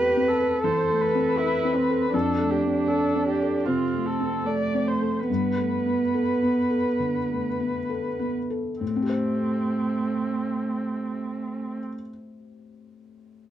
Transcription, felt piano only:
Already playing: E2 A3 C4 A4
0.16 C4
0.40 A4
0.64 E3
0.89 A3
1.15 C4
1.39 A4
1.64 C4
1.90 A4
2.13 F2
2.39 A3
2.66 C4
2.90 A4
3.15 C4
3.42 A4
3.67 C3
3.94 A3
4.20 C4
4.48 A4
4.74 C4
5.01 A4
5.30 G2
5.58 A3
5.86 B3
6.14 A4
6.42 B3
6.70 A4
7.00 D3
7.29 A3
7.60 B3
7.89 A4
8.19 B3
8.50 A4
8.81 A2
8.88 A3
8.96 C4
9.02 G4
9.09 C5

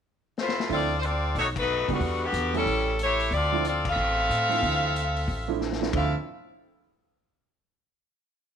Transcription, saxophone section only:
0.39 A3 E4 F4 C5
0.72 C4 F4 A4 D5
1.00 C5
1.04 C4 F4 A4 D5
1.38 A3 D#4 F#4 C#5
1.59 A3 D#4 F#4 B4
1.93 D3 G3 B3 F#4
2.24 D3 B3 F#4 G4
2.57 G3 C#4 E4 A4
3.02 A3 E4 G4 C#5
3.34 C4 F4 A4 D5
3.67 C4 F4 A4 D5
3.90 C4 A4 E5 F5
5.95 C4 E4 A4 F5

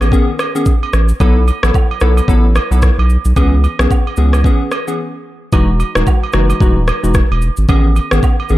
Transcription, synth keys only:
0.12 D#3 B3 C#4 G#4
0.55 D#3 B3 C#4 G#4
1.20 F#3 B3 E4 A4
1.63 F#3 B3 E4 A4
2.01 F#3 B3 E4 A4
2.28 F#3 B3 E4 A4
2.71 F#3 B3 E4 A4
3.36 E3 B3 C#4 G#4
3.79 E3 B3 C#4 G#4
4.17 E3 B3 C#4 G#4
4.45 E3 B3 C#4 G#4
4.87 E3 B3 C#4 G#4
5.53 E3 G#3 D#4 F#4
5.95 E3 G#3 D#4 F#4
6.33 E3 G#3 D#4 F#4
6.61 E3 G#3 D#4 F#4
7.03 E3 G#3 D#4 F#4
7.68 D#3 B3 C#4 G#4
8.11 D#3 B3 C#4 G#4
8.50 D#3 B3 C#4 G#4

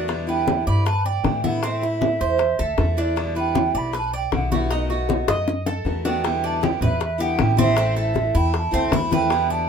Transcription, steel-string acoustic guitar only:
0.08 B2 D3 G3 B3 E4
0.27 D3 G3 B3 E4
0.85 muted steel-string acoustic guitar stroke
1.24 D3 G3 B3 E4
1.44 D3 G3 B3 E4
1.62 E3 A3 C4 E4
1.81 A3 C4 E4
2.38 muted steel-string acoustic guitar stroke
2.78 E3 A3 C4 E4
2.97 A3 C4 E4
3.16 B2 D3 G3 B3 E4
3.35 D3 G3 B3 E4
3.93 muted steel-string acoustic guitar stroke
4.32 D3 G3 B3 E4
4.51 D3 G3 B3 E4
4.71 B2 D#3 A3 B3 F#4
4.90 D#3 A3 B3 F#4
5.48 muted steel-string acoustic guitar stroke
5.85 D#3 A3 B3 F#4
6.05 D#3 A3 B3 F#4
6.24 B2 D3 G3 B3 E4
6.61 D3 G3 B3 E4
7.00 muted steel-string acoustic guitar stroke
7.18 D3 G3 B3 E4
7.39 D3 G3 B3 E4
7.57 D3 G3 B3 E4
7.76 E3 A3 C4 E4
8.14 E3 A3 C4 E4
8.54 muted steel-string acoustic guitar stroke
8.71 A3 C4 E4
8.92 E3 A3 C4 E4
9.11 A3 C4 E4
9.31 B2 D3 G3 B3 E4

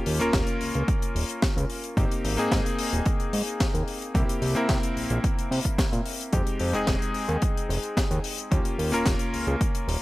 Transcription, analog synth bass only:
0.07 D#2
0.21 D#1
0.34 D#1
0.61 C#2
0.75 C#2
1.15 D#1
1.57 C#2
1.97 G#1
2.24 G#1
2.38 G#2
2.51 G#2
2.93 D#1
3.33 G#2
3.74 D#2
4.15 C2
4.42 C2
4.56 C3
4.69 C3
4.96 A#1
5.11 A#1
5.51 C3
5.93 A#2
6.33 F2
6.60 F2
6.74 F1
6.88 F1
7.29 D#2
7.69 F1
8.11 D#2
8.52 D#2
8.79 D#2
8.93 D#1
9.06 D#1
9.33 C#2
9.47 C#2
9.88 D#1

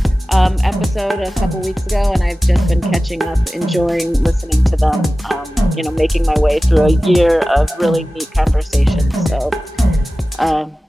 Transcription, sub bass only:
0.05 E1
0.32 B1
0.58 B1
1.37 D1
1.89 E1
2.15 E1
2.42 B1
2.68 B1
3.35 A1
4.14 E1
4.26 E1
4.52 B1
4.78 B1
5.57 D1
6.10 E1
6.36 E1
6.63 B1
6.89 B1
7.56 A1
8.35 E1
8.47 E1
8.73 B1
9.00 B1
9.79 B1
9.93 E1

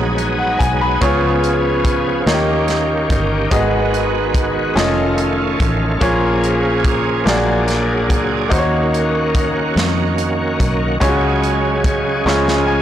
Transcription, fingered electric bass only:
Already playing: A#1
0.60 B1
1.02 C#2
2.26 D#2
3.10 G1
3.52 G#1
4.76 F1
5.60 A1
6.01 A#1
7.26 A#1
8.10 C#2
8.52 D#2
9.76 F2
10.60 B1
11.02 C#2
12.26 C#2

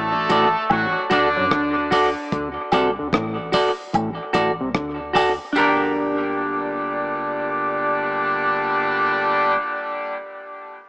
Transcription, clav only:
Already playing: A2
0.30 A2
0.70 A2
1.11 D3
1.37 F#3
1.52 D3
2.33 D3
2.73 C3
2.99 D3
3.13 A2
3.93 A2
4.34 A2
4.61 C3
4.75 D3

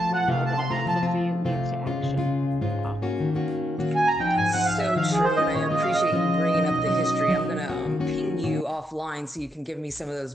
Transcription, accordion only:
Already playing: A5
0.13 F#5
0.30 F5
0.46 A5
0.58 C6
0.71 A#5
0.88 A5
3.95 G#5
4.07 A#5
4.20 G5
4.37 G#5
4.53 F#5
4.65 F5
4.79 E5
4.97 F5
5.12 G#4
5.24 C5
5.36 D#5
5.54 C#5
5.68 D#5
5.82 F5
5.94 D#5

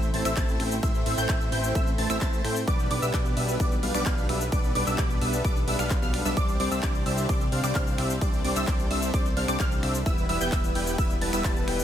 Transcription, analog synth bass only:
Already playing: A1
0.14 A1
0.25 A1
0.37 A1
0.60 A1
0.83 A1
1.06 A1
1.18 A1
1.29 A1
1.52 A1
1.75 A1
1.98 A1
2.10 A1
2.21 A1
2.45 A2
2.68 B1
2.91 B1
3.02 B1
3.14 B1
3.37 B1
3.60 B1
3.83 B1
3.95 B1
4.06 B1
4.29 B1
4.52 B1
4.75 B1
4.87 B1
4.98 B1
5.21 B1
5.45 B1
5.68 B1
5.79 B1
6.02 B1
6.25 B1
6.37 C2
6.60 C2
6.71 C2
6.83 C2
7.06 C2
7.29 C2
7.52 C2
7.64 C2
7.75 C2
7.98 C2
8.21 C2
8.45 C2
8.56 C2
8.68 C2
8.91 C2
9.14 C2
9.37 C2
9.48 C2
9.60 C2
9.83 C2
10.06 E1
10.29 E1
10.41 E1
10.52 E1
10.75 E1
10.98 E1
11.21 E1
11.33 E1
11.45 E1
11.68 E1

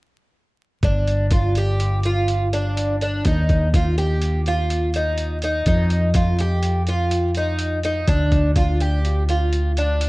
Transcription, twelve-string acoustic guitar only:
0.84 D4
1.32 F4
1.58 G4
2.06 F4
2.53 D4
3.02 D4
3.27 D#4
3.75 F4
3.98 G4
4.48 F4
4.96 D#4
5.44 D#4
5.67 D#4
6.15 F4
6.40 G4
6.89 F4
7.37 D#4
7.85 D#4
8.08 D4
8.57 F4
8.81 G4
9.29 F4
9.78 D4

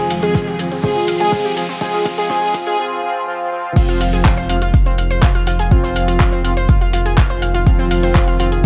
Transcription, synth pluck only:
0.10 F5
0.23 F4
0.35 F4
0.47 G4
0.59 G#4
0.72 C4
0.84 C5
0.96 F4
1.08 F5
1.20 F4
1.32 F4
1.45 G4
1.57 G#4
1.69 C4
1.81 C5
1.94 F4
2.06 F5
2.18 F4
2.30 C5
2.42 F4
2.54 F5
2.67 F4
3.76 F4 F5
3.89 F4 F5
4.01 F4 F5
4.13 G#4 G#5
4.25 F4 F5
4.37 C5 C6
4.50 F5 F6
4.62 F4 F5
4.74 F5 F6
4.86 C4 C5
4.98 F5 F6
5.11 C5 C6
5.23 F4 F5
5.35 F4 F5
5.47 F4 F5
5.59 G#4 G#5
5.71 F4 F5
5.84 C5 C6
5.96 F5 F6
6.08 F4 F5
6.20 F5 F6
6.32 C4 C5
6.44 F5 F6
6.57 C5 C6
6.69 F4 F5
6.81 F4 F5
6.93 F4 F5
7.06 G#4 G#5
7.18 F4 F5
7.30 C5 C6
7.42 F5 F6
7.54 F4 F5
7.66 F5 F6
7.79 C4 C5
7.91 F5 F6
8.03 C5 C6
8.15 F4 F5
8.28 F4 F5
8.40 F4 F5
8.52 G#4 G#5

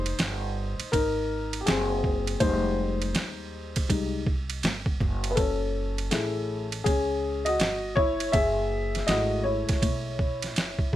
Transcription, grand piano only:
Already playing: D#4 C5
0.92 D#4 A#4
1.61 G4
1.66 C4 G#4
2.40 G3 G#3 D#4 C5
3.89 G3 G#3 D#4
5.31 B4
5.35 C#4 A4
6.11 A3 E4 G#4
6.84 C#4 G#4
7.45 F#4 D#5
7.96 E4 C#5
8.32 G#4 E5
9.07 G#3 A3 E4 F#4 D#5
9.44 E4 C#5
10.92 G#3

